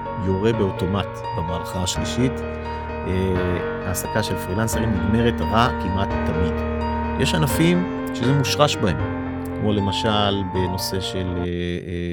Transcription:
Already playing: F#1 F#2 A#3 A#4 C#5 A#5
0.05 A#3 C#5
0.30 A#5
0.53 A#1 C#5
0.77 A#3 A#4
1.01 C#5
1.24 A#5
1.48 A#3 C#5
1.72 A#5
1.94 D#1 D#2 D#5
2.19 A#3 A#4
2.42 D#5
2.65 A#5
2.89 A#3 D#5
3.12 A#5
3.34 F#1 F#2 D#5
3.59 A#3 A#4
3.81 D#5
4.05 A#5
4.27 A#3 D#5
4.50 A#5
4.72 D#1 D#2 D5
4.97 A#3 A#4
5.20 D5
5.42 A#5
5.64 A#3 D5
5.88 A#5
6.10 D#1 D#2 D#5
6.34 A#3 A#4
6.57 D#5
6.81 A#5
7.04 A#3 D#5
7.27 A#5
7.49 F1 F2 C5
7.74 A3 A4
7.98 C5
8.23 G2 A#4
8.48 G3 A#3
8.73 D#4 A#4
8.98 F1 F2 C5
9.26 A3 A4
9.52 C5
9.78 A5
10.04 A3 C5
10.30 A5
10.55 A#1 A#5
10.67 F5
10.79 D5
10.91 A#4
11.03 A#3 F5
11.16 D5
11.27 F2 A#4
11.39 F5

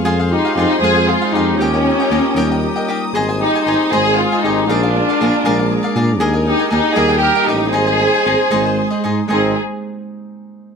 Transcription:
Already playing: C#4 D#4 F4 G#4 F5
0.04 F2 F4 G#4 C5 F5 C6
0.20 G#4 C5 F5
0.31 D#4 F4 G4
0.45 G#4 C5 F5
0.55 F2 C4 D#4 F4 G4 G#4
0.59 C5 F5
0.79 F2 G#3 G#4 C5
0.83 F4 G#4 C5 F5
0.96 G#4 C5 F5
1.07 F4 G#4
1.22 G#4 C5 F5
1.32 F2 D#4 F4 G4 G#4 C5
1.37 F5
1.58 D#2 C#4 G4 A#4 G5 D#6
1.62 D#5 G5
1.74 A#4 D#5 G5
1.86 D#4
2.00 A#4 D#5 G5
2.11 D#2 A#3 G4 A#4 D#5 G5
2.35 D#2 G3 G4 A#4 D#5 G5
2.51 A#4 D#5 G5
2.64 G4
2.76 A#4 D#5 G5
2.88 D#4 G4 A#4 D#5 G5
3.13 G#1 G#4 C5 D#5 G#5
3.29 C5 D#5 G#5
3.40 D#4 G4
3.55 C5 D#5 G#5
3.64 G#1 C4 D#4 G4 G#4 C5 D#5 G#5
3.91 G#1 G#3 G#4 C5 D#5 G#5
4.06 C5 D#5 G#5
4.17 F4 G#4
4.32 C5 D#5 G#5
4.43 G#1 D#4 G4 G#4 C5 D#5 G#5
4.67 A#1 D4 F4 G#4 A#4 D5 F5 D6
4.83 A#4 D5 F5
4.96 D4
5.09 A#4 D5 F5
5.20 A#1 A#3 G#4 A#4 D5 F5
5.44 A#1 G#3 G#4 A#4 D5 F5
5.58 A#4 D5 F5
5.72 G#4
5.83 A#4 D5 F5
5.95 A#2 D4 G#4 A#4 D5 F5
6.19 D#2 G#4 A#4 D#5 G#5 D#6
6.33 A#4 D#5 G#5
6.47 D#4 G4
6.59 A#4 D#5 G#5
6.71 D#2 A#3 D#4 G4 G#4 A#4 D#5 G#5
6.95 D#2 G3 G4 G#4 A#4 D#5 G5
7.08 A#4 D#5 G5
7.20 G4 A#4
7.35 A#4 D#5 G5
7.45 A1 D#4 G4
7.49 A#4 D#5 G5
7.70 G#1 D#4 G#4 C5 D#5 G#5
7.87 G#4 C5 D#5
8.00 D#4
8.14 G#4 C5 D#5
8.25 G#1 C4 D#4 G#4 C5 D#5
8.51 G#1 G#3 D#4 G#4 C5 D#5
8.65 G#4 C5 D#5
8.78 G#4
8.90 G#4 C5 D#5
9.04 G#2 D#4 G#4 C5 D#5
9.28 G#1 G#3 C4 D#4 G#4 C5 D#5
9.32 D#4

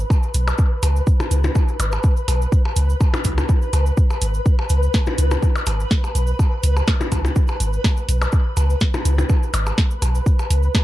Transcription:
Already playing: B4
0.10 kick, cabasa, percussion blips
0.23 cabasa
0.34 B1, closed hi-hat, cabasa
0.48 cabasa, percussion blips
0.58 kick, cabasa
0.83 C#2, closed hi-hat, cabasa, percussion blips
0.96 cabasa
1.07 kick, cabasa
1.20 percussion blips, cabasa
1.31 C#2, closed hi-hat, cabasa
1.44 percussion blips, cabasa
1.55 kick, cabasa, percussion blips
1.68 cabasa
1.79 G#1, closed hi-hat, cabasa, percussion blips
1.92 cabasa, percussion blips
2.03 kick, cabasa
2.17 cabasa
2.28 B1, closed hi-hat, cabasa, percussion blips
2.42 cabasa
2.52 kick, cabasa
2.65 percussion blips
2.76 C#2, closed hi-hat, cabasa
2.89 cabasa
3.01 kick, cabasa, percussion blips
3.14 percussion blips, cabasa
3.24 C#2, kick, closed hi-hat, cabasa
3.38 percussion blips, cabasa
3.49 kick, cabasa
3.62 cabasa
3.73 C#2, closed hi-hat, cabasa, percussion blips
3.86 cabasa
3.97 kick, cabasa
4.10 cabasa, percussion blips
4.22 G#1, closed hi-hat, cabasa
4.34 cabasa
4.46 kick, cabasa
4.59 percussion blips
4.69 C#2, closed hi-hat, cabasa
4.83 cabasa
4.94 kick, snare, cabasa, percussion blips
5.06 percussion blips, cabasa
5.18 C#2, closed hi-hat, cabasa
5.31 percussion blips, cabasa
5.43 kick, cabasa
5.56 cabasa, percussion blips
5.66 G#1, closed hi-hat, cabasa, percussion blips
5.80 cabasa
5.91 kick, snare, cabasa
6.04 cabasa, percussion blips
6.15 B1, closed hi-hat, cabasa
6.27 cabasa
6.39 kick, cabasa, percussion blips
6.63 C#2, closed hi-hat, cabasa
6.77 cabasa, percussion blips
6.87 kick, snare, cabasa, percussion blips
7.01 percussion blips, cabasa
7.12 C#2, kick, closed hi-hat, cabasa, percussion blips
7.25 percussion blips, cabasa
7.36 kick, cabasa
7.47 cabasa, percussion blips
7.60 G#1, closed hi-hat, cabasa
7.73 cabasa
7.84 kick, snare, cabasa, percussion blips
7.97 cabasa
8.08 B1, closed hi-hat, cabasa
8.22 cabasa, percussion blips
8.32 kick, cabasa
8.57 C#2, closed hi-hat, cabasa, percussion blips
8.70 cabasa
8.80 kick, snare, cabasa
8.94 percussion blips, cabasa
9.05 C#2, closed hi-hat, cabasa
9.18 percussion blips, cabasa
9.29 kick, cabasa, percussion blips
9.43 cabasa
9.54 G#1, closed hi-hat, cabasa, percussion blips
9.66 cabasa, percussion blips
9.78 kick, snare, cabasa
9.91 cabasa
10.02 B1, closed hi-hat, cabasa, percussion blips
10.15 cabasa
10.26 kick, cabasa
10.39 cabasa, percussion blips
10.50 C#2, closed hi-hat, cabasa
10.63 cabasa
10.75 kick, snare, cabasa, percussion blips

